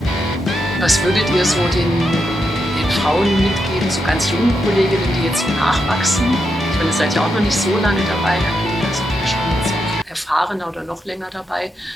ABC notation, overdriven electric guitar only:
X:1
M:4/4
L:1/8
Q:"Swing" 1/4=144
K:Em
V:1 name="Overdriven electric guitar" clef=bass
[E,,B,,E,] [E,,B,,] [G,,D,G,] [E,,B,,] [G,,D,G,]2 [D,A,D] [^A,,^E,^A,] | [E,,B,,]2 [E,,^C,] [E,,C,] [E,,B,,]2 [E,,C,] [E,,C,] | [E,,B,,]2 [E,,^C,] [E,,C,] [E,,B,,]2 [E,,C,] [E,,C,] | [E,,B,,]2 [E,,^C,] [E,,C,] [E,,B,,]2 [E,,C,] [E,,C,] |
[E,,B,,]2 [E,,^C,] [E,,C,] [E,,B,,]2 [E,,C,] [E,,C,] | [A,,E,]2 [A,,F,] [A,,F,] [A,,E,]2 [A,,F,] [A,,F,] |]